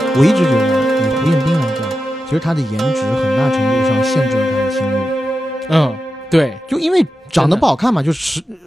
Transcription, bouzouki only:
0, 0, Header, 1, 2, 480
1, 0, Start_track
1, 0, Tempo, 625000
1, 2152, Time_signature, 9, 3, 24, 8
1, 6145, End_track
2, 0, Start_track
2, 0, Title_t, "Bouzouki"
2, 0, Program_c, 0, 25
2, 2, Note_on_c, 0, 60, 61
2, 47, Note_off_c, 0, 60, 0
2, 56, Note_on_c, 0, 60, 47
2, 103, Note_off_c, 0, 60, 0
2, 113, Note_on_c, 0, 60, 53
2, 164, Note_off_c, 0, 60, 0
2, 173, Note_on_c, 0, 60, 45
2, 215, Note_off_c, 0, 60, 0
2, 224, Note_on_c, 0, 60, 50
2, 271, Note_off_c, 0, 60, 0
2, 281, Note_on_c, 0, 60, 45
2, 327, Note_off_c, 0, 60, 0
2, 336, Note_on_c, 0, 60, 49
2, 389, Note_off_c, 0, 60, 0
2, 398, Note_on_c, 0, 60, 41
2, 450, Note_off_c, 0, 60, 0
2, 459, Note_on_c, 0, 60, 46
2, 510, Note_off_c, 0, 60, 0
2, 529, Note_on_c, 0, 60, 36
2, 560, Note_off_c, 0, 60, 0
2, 569, Note_on_c, 0, 60, 41
2, 620, Note_off_c, 0, 60, 0
2, 629, Note_on_c, 0, 60, 39
2, 678, Note_off_c, 0, 60, 0
2, 687, Note_on_c, 0, 60, 43
2, 734, Note_off_c, 0, 60, 0
2, 743, Note_on_c, 0, 60, 40
2, 787, Note_off_c, 0, 60, 0
2, 796, Note_on_c, 0, 60, 45
2, 840, Note_off_c, 0, 60, 0
2, 849, Note_on_c, 0, 60, 37
2, 885, Note_off_c, 0, 60, 0
2, 894, Note_on_c, 0, 60, 45
2, 957, Note_off_c, 0, 60, 0
2, 967, Note_on_c, 0, 60, 43
2, 1006, Note_off_c, 0, 60, 0
2, 1015, Note_on_c, 0, 60, 46
2, 1069, Note_off_c, 0, 60, 0
2, 1078, Note_on_c, 0, 60, 40
2, 1122, Note_off_c, 0, 60, 0
2, 1131, Note_on_c, 0, 60, 47
2, 1176, Note_off_c, 0, 60, 0
2, 1185, Note_on_c, 0, 60, 44
2, 1235, Note_off_c, 0, 60, 0
2, 1244, Note_on_c, 0, 60, 52
2, 1282, Note_off_c, 0, 60, 0
2, 1291, Note_on_c, 0, 60, 43
2, 1342, Note_off_c, 0, 60, 0
2, 1351, Note_on_c, 0, 60, 47
2, 1396, Note_off_c, 0, 60, 0
2, 1405, Note_on_c, 0, 60, 46
2, 1456, Note_off_c, 0, 60, 0
2, 1465, Note_on_c, 0, 60, 54
2, 1530, Note_off_c, 0, 60, 0
2, 2142, Note_on_c, 0, 60, 81
2, 4590, Note_off_c, 0, 60, 0
2, 6145, End_track
0, 0, End_of_file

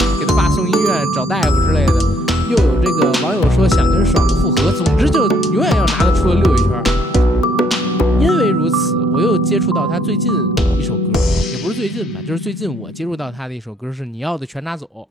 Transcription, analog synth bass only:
0, 0, Header, 1, 2, 480
1, 0, Start_track
1, 0, Key_signature, 1, "minor"
1, 0, Tempo, 571429
1, 1201, Time_signature, 4, 2, 24, 8
1, 11238, End_track
2, 0, Start_track
2, 0, Title_t, "Analog synth bass"
2, 0, Program_c, 0, 38
2, 1, Note_on_c, 0, 31, 100
2, 121, Note_off_c, 0, 31, 0
2, 243, Note_on_c, 0, 38, 102
2, 455, Note_off_c, 0, 38, 0
2, 1201, Note_on_c, 0, 28, 106
2, 1576, Note_on_c, 0, 30, 78
2, 1589, Note_off_c, 0, 28, 0
2, 1789, Note_off_c, 0, 30, 0
2, 1922, Note_on_c, 0, 28, 100
2, 2041, Note_off_c, 0, 28, 0
2, 2163, Note_on_c, 0, 35, 109
2, 2375, Note_off_c, 0, 35, 0
2, 2881, Note_on_c, 0, 35, 97
2, 3095, Note_off_c, 0, 35, 0
2, 3122, Note_on_c, 0, 28, 115
2, 3454, Note_off_c, 0, 28, 0
2, 3497, Note_on_c, 0, 28, 85
2, 3710, Note_off_c, 0, 28, 0
2, 3841, Note_on_c, 0, 31, 97
2, 3961, Note_off_c, 0, 31, 0
2, 4083, Note_on_c, 0, 38, 98
2, 4296, Note_off_c, 0, 38, 0
2, 4801, Note_on_c, 0, 36, 98
2, 4921, Note_off_c, 0, 36, 0
2, 5041, Note_on_c, 0, 28, 107
2, 5417, Note_on_c, 0, 30, 84
2, 5430, Note_off_c, 0, 28, 0
2, 5630, Note_off_c, 0, 30, 0
2, 5761, Note_on_c, 0, 28, 98
2, 5881, Note_off_c, 0, 28, 0
2, 6003, Note_on_c, 0, 35, 110
2, 6216, Note_off_c, 0, 35, 0
2, 6722, Note_on_c, 0, 35, 97
2, 6935, Note_off_c, 0, 35, 0
2, 8881, Note_on_c, 0, 28, 102
2, 9026, Note_off_c, 0, 28, 0
2, 9361, Note_on_c, 0, 28, 108
2, 9584, Note_off_c, 0, 28, 0
2, 11238, End_track
0, 0, End_of_file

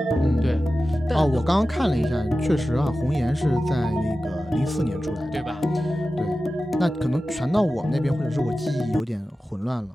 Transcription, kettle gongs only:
0, 0, Header, 1, 2, 480
1, 0, Start_track
1, 0, Tempo, 552486
1, 89, Time_signature, 4, 2, 24, 8
1, 7820, End_track
2, 0, Start_track
2, 0, Title_t, "Kettle gongs"
2, 0, Program_c, 0, 14
2, 0, Note_on_c, 0, 51, 50
2, 96, Note_on_c, 0, 63, 59
2, 140, Note_on_c, 0, 39, 88
2, 539, Note_off_c, 0, 51, 0
2, 573, Note_on_c, 0, 64, 37
2, 642, Note_off_c, 0, 64, 0
2, 1498, Note_off_c, 0, 63, 0
2, 1529, Note_on_c, 0, 64, 32
2, 1599, Note_off_c, 0, 64, 0
2, 2008, Note_on_c, 0, 63, 62
2, 2489, Note_on_c, 0, 64, 38
2, 2559, Note_off_c, 0, 64, 0
2, 2959, Note_off_c, 0, 39, 0
2, 2974, Note_on_c, 0, 51, 55
2, 3413, Note_off_c, 0, 63, 0
2, 3450, Note_on_c, 0, 64, 36
2, 3519, Note_off_c, 0, 64, 0
2, 3930, Note_on_c, 0, 63, 57
2, 4376, Note_off_c, 0, 51, 0
2, 4406, Note_on_c, 0, 64, 46
2, 4475, Note_off_c, 0, 64, 0
2, 4887, Note_on_c, 0, 51, 54
2, 5333, Note_off_c, 0, 63, 0
2, 5370, Note_on_c, 0, 64, 37
2, 5440, Note_off_c, 0, 64, 0
2, 5849, Note_on_c, 0, 63, 61
2, 6292, Note_off_c, 0, 51, 0
2, 6334, Note_on_c, 0, 64, 33
2, 6403, Note_off_c, 0, 64, 0
2, 6808, Note_on_c, 0, 51, 62
2, 7253, Note_off_c, 0, 63, 0
2, 7287, Note_on_c, 0, 64, 38
2, 7357, Note_off_c, 0, 64, 0
2, 7765, Note_on_c, 0, 63, 60
2, 7820, Note_off_c, 0, 51, 0
2, 7820, Note_off_c, 0, 63, 0
2, 7820, End_track
0, 0, End_of_file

